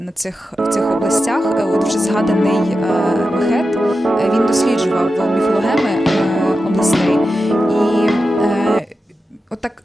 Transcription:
0.58 A3 C#4 E4 A4
1.01 A3 C#4 E4 A4
1.45 A3 C#4 E4 A4
1.73 F#3 A3 D4 E4 F#4
2.17 A3 D4 E4 F#4
2.46 A3 D4 E4 F#4
2.89 G#3 B3 E4 G#4
3.32 G#3 B3 E4 G#4
3.75 G#3 B3 E4 G#4
4.04 A3 C#4 F#4 A4
4.91 A3 C#4 F#4 A4
5.20 A3 C#4 E4 A4
5.63 A3 C#4 E4 A4
5.77 cross-stick
6.06 A3 C#4 E4 A4, snare
6.35 F#3 A3 D4 E4 F#4
6.78 A3 D4 E4 F#4
6.93 cross-stick, snare
7.07 A3 D4 E4 F#4
7.50 G#3 B3 E4 G#4
7.94 G#3 B3 E4 G#4
8.08 cross-stick
8.37 G#3 B3 E4 G#4
8.66 A3 C#4 F#4 A4

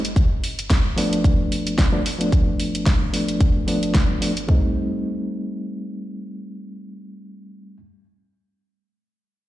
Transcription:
0.05 closed hi-hat
0.16 kick, closed hi-hat
0.44 open hi-hat
0.59 closed hi-hat
0.70 kick, snare, closed hi-hat
0.96 F3 A3 B3 D4, open hi-hat
1.13 closed hi-hat
1.24 kick, closed hi-hat
1.52 open hi-hat
1.67 closed hi-hat
1.78 kick, snare, closed hi-hat
1.92 F3 A3 B3 D4
2.06 open hi-hat
2.19 F3 A3 B3 D4, closed hi-hat
2.32 kick, closed hi-hat
2.60 open hi-hat
2.75 closed hi-hat
2.86 kick, snare, closed hi-hat
3.13 F3 A3 B3 D4, open hi-hat
3.28 closed hi-hat
3.40 kick, closed hi-hat
3.67 F3 A3 B3 D4, open hi-hat
3.83 closed hi-hat
3.94 kick, snare, closed hi-hat
4.21 F3 A3 B3 D4, open hi-hat
4.37 closed hi-hat
4.48 G3 A3 C4 D#4, kick

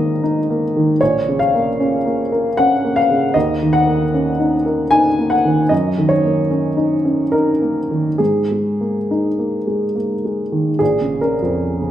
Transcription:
Already playing: G#2 D#3 A#3 D#4 A#4 D#5
0.23 D#4
0.50 A#3
0.76 D#3
1.01 A#1 C#5
1.29 C#3
1.39 F5
1.55 A#3
1.80 C#4
2.06 A#3
2.32 A#4
2.57 C#4 F#5
2.85 A#3
2.96 F5
3.11 C#3
3.34 D#2 D#5
3.63 D#3
3.73 F#5
3.87 A#3
4.14 C#4
4.39 D#4
4.66 A#4
4.91 D#4 G#5
5.19 A#3
5.30 F#5
5.45 D#3
5.69 F#2 D#5
5.98 D#3
6.09 C#5
6.24 A#3
6.51 C#4
6.77 D#4
7.05 C#4
7.32 D#4 A#4
7.62 A#3
7.91 D#3
8.18 G#2 G#4
8.51 G#3
8.81 A#3
9.11 D#4
9.39 A#3
9.67 G#3
9.96 A#3
10.25 G#3
10.52 D#3
10.79 A#1 G#4
11.01 C#3
11.21 C#4 A#4
11.42 F2
11.82 C#3

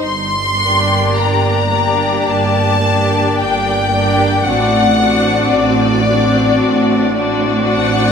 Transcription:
0.00 G1 G2 C6
0.59 A#3 D4 G4 D5
1.16 G1 G2 A#5
1.72 A#3 D4 G4 D5
2.27 G1 G2 A5
2.82 A#3 D4 G4 D5
3.38 G1 G2 G5
3.93 A#3 D4 G4 D5
4.44 A1 A2 C4 D4 F#4 D5 F#5
4.99 C4 D4 F#4 D5
5.52 A1 A2 D5
6.09 C4 D4 F#4 D5
6.63 A1 A2
7.17 C4 D4 F#4 D5
7.72 A1 A2 F#5

